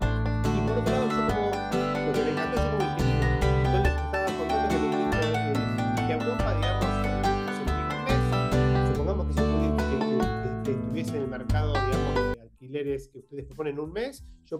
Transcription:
Already playing: A3 D4
0.01 A1 A2 D4 C5
0.26 D4
0.44 D3 A3 D4 F#4
0.67 D4 F#4
0.86 D3 A3 D4 F#4 D5
1.10 D4 E5
1.29 G1 G2 B3 F#5
1.52 D4 G5
1.71 D3 G3 B3 G4 E5
1.95 D4 F#5
2.14 D3 G3 B3 G4 G5
2.37 G4 A5
2.56 D2 D3 G3 D5
2.80 B3 G5
2.99 B1 D3 G3 B3 D4 G4
3.22 B3 A#5
3.41 C2 D3 G3 B3 G4 B5
3.64 B3 G4 G5
3.84 D2 D3 D4 A5
3.98 G5
4.14 A5
4.27 D3 A3 D4 F#4 B5
4.49 D4 F#4 G5
4.70 D3 A3 D4 F#4 F#5
4.92 D4 G5
5.12 A1 A2 G3 A5
5.22 A3
5.34 F#5
5.55 B2 D4 E5
5.78 D4 G5
5.97 A2 A3 F#5
6.20 D4 E5
6.39 G1 G2 G3 D5
6.62 B3 D#5
6.81 D3 G3 B3 G4 E5
7.04 D4 F#5
7.23 D3 G3 B3 G4 G5
7.47 B3 F#5
7.66 D2 D3 B3 E5
7.90 D4 C5
8.09 B1 D3 G3 B3 G4 D5
8.32 G3 E5
8.51 C2 D3 G3 B3 D4 G4 D5
8.75 G4
8.95 D2 D3
9.37 D3 A3 D4 F#4 D5
9.78 D3 A3 D4 F#4 B4
10.01 A4
10.20 A1 A2 F#4
10.65 B2
11.08 A2
11.49 G1 G2
11.75 G4
11.92 D3 G3 B3 G4
12.15 B3 G4 B4

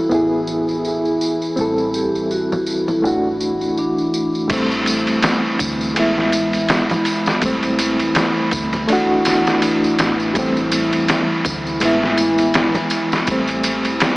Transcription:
Already playing: E3 G3 C4 E4 A4
0.09 A1 B3 E4, tambourine
0.14 G#4
0.47 tambourine
0.69 tambourine
0.85 tambourine
1.05 tambourine
1.21 tambourine
1.42 tambourine
1.56 A1 G3 C4, tambourine
1.61 A4
1.78 tambourine
1.94 G4, tambourine
2.15 tambourine
2.31 F#4, tambourine
2.52 tambourine, low conga
2.66 tambourine
2.88 E4, tambourine, low conga
3.02 A1 A3 D4, tambourine
3.07 F#4
3.40 tambourine
3.61 tambourine
3.77 D4, tambourine
3.98 tambourine
4.14 tambourine
4.35 tambourine
4.48 A1 E3 G3 A3 E4, kick, crash, ride, tambourine
4.53 C4
4.71 tambourine
4.86 ride, tambourine
5.07 E1, ride, tambourine
5.22 snare, ride, tambourine
5.59 D2, kick, ride, tambourine
5.81 tambourine
5.94 A1 G#3 B3, ride, tambourine
5.99 E4
6.18 snare
6.32 ride, tambourine
6.53 ride, tambourine
6.69 snare, ride, tambourine
6.90 ride, tambourine, low conga
7.05 ride, tambourine
7.26 snare, tambourine
7.40 A1 G3 A3, kick, ride, tambourine
7.45 C4
7.63 ride, tambourine
7.79 ride, tambourine
7.99 E1, ride, tambourine
8.15 snare, ride, tambourine
8.51 D2, kick, ride, tambourine
8.73 ride, tambourine, low conga
8.87 A3 D4, ride, tambourine
8.92 F#4
9.25 snare, ride, tambourine
9.47 snare, tambourine
9.62 ride, tambourine
9.84 tambourine
9.99 A1, snare, ride, tambourine
10.20 tambourine
10.34 A1 G3 A3, kick, ride, tambourine
10.39 C4
10.57 tambourine
10.72 ride, tambourine
10.92 E1, ride, tambourine
11.08 snare, ride, tambourine
11.45 D2, kick, ride, tambourine
11.67 tambourine
11.80 A1 G#3 B3, ride, tambourine
11.85 E4
12.04 snare
12.18 ride, tambourine
12.38 ride, tambourine
12.54 snare, ride, tambourine
12.74 ride, tambourine, low conga
12.90 ride, tambourine
13.12 snare, tambourine
13.26 A1 G3 A3, kick, ride, tambourine
13.31 C4
13.47 ride, tambourine
13.63 ride, tambourine
13.85 E1, ride, tambourine
14.00 snare, ride, tambourine

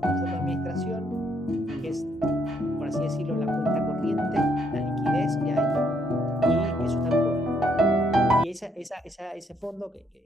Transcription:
0.03 F#2 F#5
0.39 C#3
0.75 F#3
1.11 A#3
1.48 A2
1.85 E3
2.22 D2 E5
2.60 A2
2.94 D3 D5
3.31 A3
3.48 F#5
3.65 F#3 E5
4.03 A2
4.18 F#5
4.36 D2 G5
4.73 B2
5.06 D3 G5
5.41 D4
5.57 E5
5.75 B3 D5
6.10 B2
6.42 E2 E5
6.79 B2
7.11 E3 D5
7.46 B3
7.62 F#5
7.79 G3 E5
8.13 B2 G5
8.30 B5

